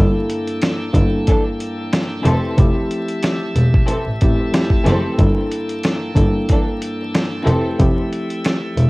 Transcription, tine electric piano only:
0, 0, Header, 1, 2, 480
1, 0, Start_track
1, 0, Tempo, 652174
1, 1899, Time_signature, 4, 2, 24, 8
1, 6544, End_track
2, 0, Start_track
2, 0, Title_t, "Tine electric piano"
2, 0, Program_c, 0, 4
2, 0, Note_on_c, 0, 43, 97
2, 0, Note_on_c, 0, 58, 84
2, 0, Note_on_c, 0, 62, 85
2, 0, Note_on_c, 0, 64, 91
2, 0, Note_on_c, 0, 69, 106
2, 642, Note_off_c, 0, 43, 0
2, 645, Note_off_c, 0, 58, 0
2, 648, Note_off_c, 0, 62, 0
2, 650, Note_off_c, 0, 64, 0
2, 652, Note_off_c, 0, 69, 0
2, 682, Note_on_c, 0, 43, 97
2, 688, Note_on_c, 0, 58, 90
2, 693, Note_on_c, 0, 62, 87
2, 698, Note_on_c, 0, 64, 82
2, 703, Note_on_c, 0, 69, 97
2, 1628, Note_on_c, 0, 41, 88
2, 1634, Note_on_c, 0, 57, 81
2, 1636, Note_off_c, 0, 64, 0
2, 1640, Note_on_c, 0, 60, 89
2, 1645, Note_on_c, 0, 64, 85
2, 1649, Note_on_c, 0, 67, 95
2, 1651, Note_off_c, 0, 43, 0
2, 1653, Note_off_c, 0, 58, 0
2, 1656, Note_off_c, 0, 62, 0
2, 1661, Note_off_c, 0, 69, 0
2, 1866, Note_off_c, 0, 41, 0
2, 1869, Note_off_c, 0, 57, 0
2, 1872, Note_off_c, 0, 60, 0
2, 1874, Note_off_c, 0, 64, 0
2, 1877, Note_off_c, 0, 67, 0
2, 1889, Note_on_c, 0, 53, 96
2, 1893, Note_on_c, 0, 57, 90
2, 1898, Note_on_c, 0, 60, 89
2, 1903, Note_on_c, 0, 64, 92
2, 1908, Note_on_c, 0, 67, 108
2, 2890, Note_off_c, 0, 53, 0
2, 2893, Note_off_c, 0, 57, 0
2, 2895, Note_off_c, 0, 60, 0
2, 2898, Note_off_c, 0, 64, 0
2, 2900, Note_off_c, 0, 67, 0
2, 3101, Note_on_c, 0, 41, 96
2, 3106, Note_on_c, 0, 57, 86
2, 3111, Note_on_c, 0, 60, 74
2, 3117, Note_on_c, 0, 64, 84
2, 3121, Note_on_c, 0, 67, 96
2, 3317, Note_off_c, 0, 41, 0
2, 3322, Note_off_c, 0, 57, 0
2, 3326, Note_on_c, 0, 41, 78
2, 3328, Note_off_c, 0, 60, 0
2, 3330, Note_off_c, 0, 64, 0
2, 3331, Note_on_c, 0, 57, 67
2, 3333, Note_off_c, 0, 67, 0
2, 3336, Note_on_c, 0, 60, 64
2, 3341, Note_on_c, 0, 64, 76
2, 3346, Note_on_c, 0, 67, 86
2, 3545, Note_off_c, 0, 41, 0
2, 3551, Note_off_c, 0, 57, 0
2, 3554, Note_on_c, 0, 41, 81
2, 3555, Note_off_c, 0, 60, 0
2, 3559, Note_on_c, 0, 57, 71
2, 3561, Note_off_c, 0, 64, 0
2, 3564, Note_on_c, 0, 60, 73
2, 3565, Note_off_c, 0, 67, 0
2, 3570, Note_on_c, 0, 64, 70
2, 3575, Note_on_c, 0, 67, 83
2, 3789, Note_off_c, 0, 41, 0
2, 3792, Note_off_c, 0, 57, 0
2, 3794, Note_off_c, 0, 60, 0
2, 3797, Note_off_c, 0, 64, 0
2, 3799, Note_off_c, 0, 67, 0
2, 3810, Note_on_c, 0, 43, 94
2, 3815, Note_on_c, 0, 58, 86
2, 3820, Note_on_c, 0, 62, 85
2, 3826, Note_on_c, 0, 64, 94
2, 3830, Note_on_c, 0, 69, 110
2, 4482, Note_off_c, 0, 43, 0
2, 4485, Note_off_c, 0, 58, 0
2, 4487, Note_off_c, 0, 62, 0
2, 4490, Note_off_c, 0, 64, 0
2, 4492, Note_off_c, 0, 69, 0
2, 4523, Note_on_c, 0, 43, 99
2, 4528, Note_on_c, 0, 58, 88
2, 4533, Note_on_c, 0, 62, 92
2, 4538, Note_on_c, 0, 64, 80
2, 4543, Note_on_c, 0, 69, 96
2, 5467, Note_on_c, 0, 41, 89
2, 5471, Note_on_c, 0, 57, 83
2, 5473, Note_off_c, 0, 64, 0
2, 5478, Note_on_c, 0, 60, 88
2, 5482, Note_on_c, 0, 64, 88
2, 5488, Note_on_c, 0, 67, 98
2, 5491, Note_off_c, 0, 43, 0
2, 5493, Note_off_c, 0, 58, 0
2, 5496, Note_off_c, 0, 62, 0
2, 5501, Note_off_c, 0, 69, 0
2, 5705, Note_off_c, 0, 41, 0
2, 5708, Note_off_c, 0, 57, 0
2, 5711, Note_off_c, 0, 60, 0
2, 5713, Note_off_c, 0, 64, 0
2, 5716, Note_off_c, 0, 67, 0
2, 5728, Note_on_c, 0, 53, 91
2, 5733, Note_on_c, 0, 57, 87
2, 5739, Note_on_c, 0, 60, 89
2, 5744, Note_on_c, 0, 64, 90
2, 5749, Note_on_c, 0, 67, 103
2, 6544, Note_off_c, 0, 53, 0
2, 6544, Note_off_c, 0, 57, 0
2, 6544, Note_off_c, 0, 60, 0
2, 6544, Note_off_c, 0, 64, 0
2, 6544, Note_off_c, 0, 67, 0
2, 6544, End_track
0, 0, End_of_file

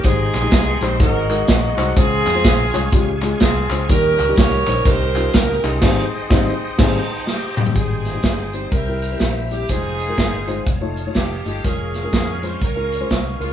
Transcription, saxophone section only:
0, 0, Header, 1, 2, 480
1, 0, Start_track
1, 0, Key_signature, -4, "major"
1, 0, Tempo, 481541
1, 48, Time_signature, 4, 2, 24, 8
1, 6768, Tempo, 485830
1, 13419, End_track
2, 0, Start_track
2, 0, Title_t, "Saxophone section"
2, 0, Program_c, 0, 65
2, 59, Note_on_c, 0, 60, 72
2, 61, Note_on_c, 0, 68, 100
2, 62, Note_on_c, 0, 63, 74
2, 827, Note_on_c, 0, 72, 94
2, 829, Note_off_c, 0, 68, 0
2, 973, Note_off_c, 0, 60, 0
2, 974, Note_off_c, 0, 63, 0
2, 1009, Note_off_c, 0, 72, 0
2, 1009, Note_on_c, 0, 70, 88
2, 1014, Note_on_c, 0, 66, 69
2, 1017, Note_on_c, 0, 63, 72
2, 1454, Note_off_c, 0, 70, 0
2, 1757, Note_off_c, 0, 66, 0
2, 1769, Note_on_c, 0, 66, 91
2, 1931, Note_off_c, 0, 63, 0
2, 1947, Note_off_c, 0, 66, 0
2, 1961, Note_on_c, 0, 68, 120
2, 1966, Note_on_c, 0, 60, 84
2, 1967, Note_on_c, 0, 65, 88
2, 2885, Note_off_c, 0, 60, 0
2, 2886, Note_off_c, 0, 65, 0
2, 2923, Note_off_c, 0, 68, 0
2, 3397, Note_on_c, 0, 68, 85
2, 3402, Note_on_c, 0, 60, 65
2, 3402, Note_on_c, 0, 65, 63
2, 3847, Note_off_c, 0, 68, 0
2, 3850, Note_off_c, 0, 60, 0
2, 3850, Note_off_c, 0, 65, 0
2, 3884, Note_on_c, 0, 67, 78
2, 3886, Note_on_c, 0, 70, 104
2, 3890, Note_on_c, 0, 61, 83
2, 4356, Note_off_c, 0, 70, 0
2, 4358, Note_off_c, 0, 67, 0
2, 4363, Note_on_c, 0, 73, 102
2, 4368, Note_on_c, 0, 70, 79
2, 4370, Note_on_c, 0, 67, 80
2, 4807, Note_off_c, 0, 61, 0
2, 4837, Note_off_c, 0, 67, 0
2, 4844, Note_off_c, 0, 73, 0
2, 4845, Note_on_c, 0, 72, 105
2, 4849, Note_on_c, 0, 67, 79
2, 5286, Note_off_c, 0, 70, 0
2, 5323, Note_on_c, 0, 70, 82
2, 5325, Note_off_c, 0, 72, 0
2, 5619, Note_off_c, 0, 70, 0
2, 5626, Note_on_c, 0, 63, 65
2, 5628, Note_on_c, 0, 60, 66
2, 5629, Note_on_c, 0, 68, 85
2, 5767, Note_off_c, 0, 67, 0
2, 7244, Note_off_c, 0, 60, 0
2, 7248, Note_off_c, 0, 63, 0
2, 7256, Note_on_c, 0, 60, 54
2, 7260, Note_on_c, 0, 63, 57
2, 7269, Note_on_c, 0, 67, 72
2, 7543, Note_off_c, 0, 68, 0
2, 7695, Note_off_c, 0, 60, 0
2, 7697, Note_off_c, 0, 63, 0
2, 7702, Note_off_c, 0, 67, 0
2, 7727, Note_on_c, 0, 60, 58
2, 7727, Note_on_c, 0, 63, 57
2, 7730, Note_on_c, 0, 68, 81
2, 8496, Note_on_c, 0, 72, 82
2, 8500, Note_off_c, 0, 68, 0
2, 8643, Note_off_c, 0, 60, 0
2, 8644, Note_off_c, 0, 63, 0
2, 8668, Note_off_c, 0, 72, 0
2, 8677, Note_on_c, 0, 70, 76
2, 8683, Note_on_c, 0, 67, 56
2, 8687, Note_on_c, 0, 64, 57
2, 9159, Note_off_c, 0, 70, 0
2, 9284, Note_off_c, 0, 67, 0
2, 9452, Note_on_c, 0, 67, 84
2, 9605, Note_off_c, 0, 64, 0
2, 9626, Note_off_c, 0, 67, 0
2, 9638, Note_on_c, 0, 68, 100
2, 9645, Note_on_c, 0, 60, 69
2, 9645, Note_on_c, 0, 63, 69
2, 10565, Note_off_c, 0, 60, 0
2, 10565, Note_off_c, 0, 63, 0
2, 10601, Note_off_c, 0, 68, 0
2, 11089, Note_on_c, 0, 67, 64
2, 11361, Note_off_c, 0, 67, 0
2, 11399, Note_on_c, 0, 67, 75
2, 11562, Note_off_c, 0, 67, 0
2, 11574, Note_on_c, 0, 61, 64
2, 11577, Note_on_c, 0, 68, 90
2, 12347, Note_off_c, 0, 68, 0
2, 12364, Note_on_c, 0, 72, 78
2, 12492, Note_off_c, 0, 61, 0
2, 12534, Note_on_c, 0, 61, 62
2, 12538, Note_off_c, 0, 72, 0
2, 12538, Note_on_c, 0, 70, 83
2, 13013, Note_off_c, 0, 70, 0
2, 13301, Note_on_c, 0, 65, 83
2, 13419, Note_off_c, 0, 61, 0
2, 13419, Note_off_c, 0, 65, 0
2, 13419, End_track
0, 0, End_of_file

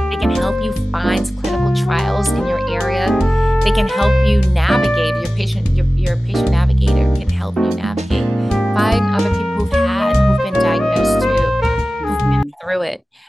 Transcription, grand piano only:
0, 0, Header, 1, 2, 480
1, 0, Start_track
1, 0, Tempo, 407886
1, 1857, Time_signature, 4, 2, 24, 8
1, 14626, End_track
2, 0, Start_track
2, 0, Title_t, "Grand piano"
2, 0, Program_c, 0, 0
2, 255, Note_on_c, 0, 57, 63
2, 265, Note_on_c, 0, 60, 60
2, 267, Note_on_c, 0, 62, 59
2, 275, Note_on_c, 0, 65, 72
2, 402, Note_off_c, 0, 57, 0
2, 407, Note_off_c, 0, 60, 0
2, 408, Note_off_c, 0, 62, 0
2, 412, Note_off_c, 0, 65, 0
2, 1218, Note_on_c, 0, 65, 69
2, 1221, Note_on_c, 0, 56, 67
2, 1222, Note_on_c, 0, 59, 62
2, 1223, Note_on_c, 0, 62, 64
2, 1362, Note_off_c, 0, 65, 0
2, 1363, Note_off_c, 0, 56, 0
2, 1363, Note_off_c, 0, 59, 0
2, 1364, Note_off_c, 0, 62, 0
2, 2667, Note_on_c, 0, 62, 47
2, 2668, Note_on_c, 0, 63, 51
2, 2671, Note_on_c, 0, 58, 54
2, 2672, Note_on_c, 0, 67, 61
2, 2803, Note_off_c, 0, 62, 0
2, 2804, Note_off_c, 0, 63, 0
2, 2806, Note_off_c, 0, 58, 0
2, 2806, Note_off_c, 0, 67, 0
2, 3597, Note_on_c, 0, 63, 66
2, 3600, Note_on_c, 0, 57, 71
2, 3606, Note_on_c, 0, 67, 76
2, 3607, Note_on_c, 0, 60, 62
2, 3747, Note_off_c, 0, 63, 0
2, 3749, Note_off_c, 0, 57, 0
2, 3752, Note_off_c, 0, 60, 0
2, 3752, Note_off_c, 0, 67, 0
2, 5512, Note_on_c, 0, 56, 63
2, 5512, Note_on_c, 0, 60, 57
2, 5514, Note_on_c, 0, 65, 67
2, 5518, Note_on_c, 0, 62, 54
2, 5662, Note_off_c, 0, 56, 0
2, 5663, Note_off_c, 0, 60, 0
2, 5664, Note_off_c, 0, 65, 0
2, 5666, Note_off_c, 0, 62, 0
2, 7459, Note_on_c, 0, 67, 74
2, 7460, Note_on_c, 0, 58, 68
2, 7460, Note_on_c, 0, 63, 63
2, 7466, Note_on_c, 0, 62, 62
2, 7596, Note_off_c, 0, 58, 0
2, 7596, Note_off_c, 0, 63, 0
2, 7596, Note_off_c, 0, 67, 0
2, 7599, Note_off_c, 0, 62, 0
2, 8079, Note_on_c, 0, 62, 52
2, 8079, Note_on_c, 0, 63, 52
2, 8083, Note_on_c, 0, 58, 57
2, 8089, Note_on_c, 0, 67, 64
2, 8372, Note_off_c, 0, 62, 0
2, 8372, Note_off_c, 0, 63, 0
2, 8374, Note_off_c, 0, 58, 0
2, 8377, Note_off_c, 0, 67, 0
2, 8897, Note_on_c, 0, 57, 72
2, 8900, Note_on_c, 0, 60, 69
2, 8902, Note_on_c, 0, 66, 77
2, 8903, Note_on_c, 0, 63, 65
2, 9035, Note_off_c, 0, 57, 0
2, 9037, Note_off_c, 0, 60, 0
2, 9038, Note_off_c, 0, 63, 0
2, 9038, Note_off_c, 0, 66, 0
2, 9531, Note_on_c, 0, 56, 51
2, 9538, Note_on_c, 0, 58, 52
2, 9538, Note_on_c, 0, 62, 48
2, 9540, Note_on_c, 0, 60, 45
2, 9541, Note_on_c, 0, 65, 57
2, 10268, Note_off_c, 0, 56, 0
2, 10272, Note_off_c, 0, 58, 0
2, 10272, Note_off_c, 0, 62, 0
2, 10273, Note_off_c, 0, 60, 0
2, 10273, Note_off_c, 0, 65, 0
2, 10326, Note_on_c, 0, 56, 48
2, 10333, Note_on_c, 0, 58, 44
2, 10335, Note_on_c, 0, 60, 44
2, 10339, Note_on_c, 0, 62, 43
2, 10340, Note_on_c, 0, 65, 57
2, 10471, Note_off_c, 0, 56, 0
2, 10475, Note_off_c, 0, 58, 0
2, 10476, Note_off_c, 0, 60, 0
2, 10478, Note_off_c, 0, 62, 0
2, 10478, Note_off_c, 0, 65, 0
2, 12405, Note_on_c, 0, 55, 57
2, 12409, Note_on_c, 0, 61, 51
2, 12413, Note_on_c, 0, 58, 51
2, 12413, Note_on_c, 0, 63, 52
2, 12416, Note_on_c, 0, 65, 64
2, 12701, Note_off_c, 0, 55, 0
2, 12703, Note_off_c, 0, 61, 0
2, 12705, Note_off_c, 0, 58, 0
2, 12705, Note_off_c, 0, 63, 0
2, 12707, Note_off_c, 0, 65, 0
2, 12887, Note_on_c, 0, 55, 64
2, 12893, Note_on_c, 0, 58, 56
2, 12896, Note_on_c, 0, 61, 52
2, 12897, Note_on_c, 0, 65, 68
2, 12898, Note_on_c, 0, 63, 55
2, 13183, Note_off_c, 0, 55, 0
2, 13186, Note_off_c, 0, 58, 0
2, 13187, Note_off_c, 0, 61, 0
2, 13188, Note_off_c, 0, 65, 0
2, 13189, Note_off_c, 0, 63, 0
2, 14626, End_track
0, 0, End_of_file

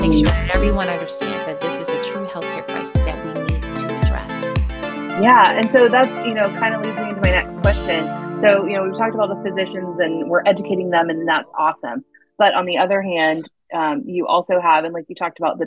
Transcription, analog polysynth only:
0, 0, Header, 1, 2, 480
1, 0, Start_track
1, 0, Key_signature, -1, "minor"
1, 0, Tempo, 535714
1, 724, Time_signature, 4, 2, 24, 8
1, 11947, End_track
2, 0, Start_track
2, 0, Title_t, "Analog polysynth"
2, 0, Program_c, 0, 90
2, 243, Note_on_c, 0, 61, 80
2, 245, Note_on_c, 0, 67, 73
2, 248, Note_on_c, 0, 69, 90
2, 367, Note_off_c, 0, 61, 0
2, 368, Note_off_c, 0, 67, 0
2, 370, Note_off_c, 0, 69, 0
2, 483, Note_on_c, 0, 61, 76
2, 484, Note_on_c, 0, 67, 69
2, 487, Note_on_c, 0, 69, 84
2, 607, Note_off_c, 0, 61, 0
2, 608, Note_off_c, 0, 67, 0
2, 609, Note_off_c, 0, 69, 0
2, 723, Note_on_c, 0, 61, 78
2, 725, Note_on_c, 0, 67, 72
2, 727, Note_on_c, 0, 71, 84
2, 909, Note_off_c, 0, 61, 0
2, 910, Note_off_c, 0, 67, 0
2, 911, Note_off_c, 0, 71, 0
2, 1082, Note_on_c, 0, 61, 95
2, 1085, Note_on_c, 0, 67, 85
2, 1087, Note_on_c, 0, 69, 105
2, 1269, Note_off_c, 0, 61, 0
2, 1270, Note_off_c, 0, 67, 0
2, 1271, Note_off_c, 0, 69, 0
2, 1442, Note_on_c, 0, 61, 90
2, 1444, Note_on_c, 0, 67, 87
2, 1447, Note_on_c, 0, 71, 96
2, 1567, Note_off_c, 0, 61, 0
2, 1568, Note_off_c, 0, 67, 0
2, 1569, Note_off_c, 0, 71, 0
2, 1682, Note_on_c, 0, 61, 77
2, 1684, Note_on_c, 0, 67, 70
2, 1687, Note_on_c, 0, 69, 87
2, 1930, Note_off_c, 0, 61, 0
2, 1931, Note_off_c, 0, 67, 0
2, 1932, Note_off_c, 0, 69, 0
2, 2162, Note_on_c, 0, 61, 76
2, 2164, Note_on_c, 0, 67, 70
2, 2167, Note_on_c, 0, 69, 88
2, 2287, Note_off_c, 0, 61, 0
2, 2288, Note_off_c, 0, 67, 0
2, 2289, Note_off_c, 0, 69, 0
2, 2402, Note_on_c, 0, 61, 74
2, 2404, Note_on_c, 0, 67, 73
2, 2406, Note_on_c, 0, 69, 82
2, 2527, Note_off_c, 0, 61, 0
2, 2528, Note_off_c, 0, 67, 0
2, 2529, Note_off_c, 0, 69, 0
2, 2642, Note_on_c, 0, 60, 76
2, 2644, Note_on_c, 0, 64, 66
2, 2647, Note_on_c, 0, 69, 81
2, 2952, Note_off_c, 0, 60, 0
2, 2953, Note_off_c, 0, 64, 0
2, 2954, Note_off_c, 0, 69, 0
2, 3242, Note_on_c, 0, 60, 76
2, 3245, Note_on_c, 0, 64, 68
2, 3247, Note_on_c, 0, 69, 84
2, 3367, Note_off_c, 0, 60, 0
2, 3368, Note_off_c, 0, 64, 0
2, 3369, Note_off_c, 0, 69, 0
2, 3482, Note_on_c, 0, 60, 75
2, 3484, Note_on_c, 0, 64, 70
2, 3487, Note_on_c, 0, 69, 79
2, 3668, Note_off_c, 0, 60, 0
2, 3670, Note_off_c, 0, 64, 0
2, 3671, Note_off_c, 0, 69, 0
2, 3842, Note_on_c, 0, 60, 72
2, 3845, Note_on_c, 0, 64, 68
2, 3847, Note_on_c, 0, 69, 83
2, 4028, Note_off_c, 0, 60, 0
2, 4030, Note_off_c, 0, 64, 0
2, 4031, Note_off_c, 0, 69, 0
2, 4202, Note_on_c, 0, 60, 77
2, 4204, Note_on_c, 0, 64, 70
2, 4207, Note_on_c, 0, 69, 82
2, 4316, Note_off_c, 0, 69, 0
2, 4322, Note_on_c, 0, 62, 75
2, 4323, Note_off_c, 0, 60, 0
2, 4324, Note_off_c, 0, 64, 0
2, 4325, Note_on_c, 0, 65, 72
2, 4327, Note_on_c, 0, 69, 82
2, 4995, Note_off_c, 0, 62, 0
2, 4996, Note_off_c, 0, 65, 0
2, 4998, Note_off_c, 0, 69, 0
2, 5163, Note_on_c, 0, 62, 75
2, 5165, Note_on_c, 0, 65, 68
2, 5167, Note_on_c, 0, 69, 83
2, 5287, Note_off_c, 0, 62, 0
2, 5288, Note_off_c, 0, 65, 0
2, 5289, Note_off_c, 0, 69, 0
2, 5403, Note_on_c, 0, 62, 74
2, 5405, Note_on_c, 0, 65, 66
2, 5407, Note_on_c, 0, 69, 80
2, 5589, Note_off_c, 0, 62, 0
2, 5590, Note_off_c, 0, 65, 0
2, 5591, Note_off_c, 0, 69, 0
2, 5763, Note_on_c, 0, 62, 76
2, 5765, Note_on_c, 0, 65, 67
2, 5767, Note_on_c, 0, 69, 78
2, 5949, Note_off_c, 0, 62, 0
2, 5950, Note_off_c, 0, 65, 0
2, 5951, Note_off_c, 0, 69, 0
2, 6123, Note_on_c, 0, 62, 73
2, 6125, Note_on_c, 0, 65, 67
2, 6127, Note_on_c, 0, 71, 85
2, 6309, Note_off_c, 0, 62, 0
2, 6310, Note_off_c, 0, 65, 0
2, 6311, Note_off_c, 0, 71, 0
2, 6485, Note_on_c, 0, 62, 80
2, 6485, Note_on_c, 0, 65, 73
2, 6485, Note_on_c, 0, 69, 85
2, 6619, Note_off_c, 0, 62, 0
2, 6619, Note_off_c, 0, 65, 0
2, 6619, Note_off_c, 0, 69, 0
2, 6845, Note_on_c, 0, 62, 81
2, 6845, Note_on_c, 0, 65, 74
2, 6845, Note_on_c, 0, 69, 90
2, 10087, Note_off_c, 0, 62, 0
2, 10087, Note_off_c, 0, 65, 0
2, 10087, Note_off_c, 0, 69, 0
2, 11947, End_track
0, 0, End_of_file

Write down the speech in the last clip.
make sure that everyone understands that this is a true healthcare crisis that we need to address yeah and so that's you know kind of leads me into my next question so you know we've talked about the physicians and we're educating them and that's awesome but on the other hand um, you also have and like you talked about the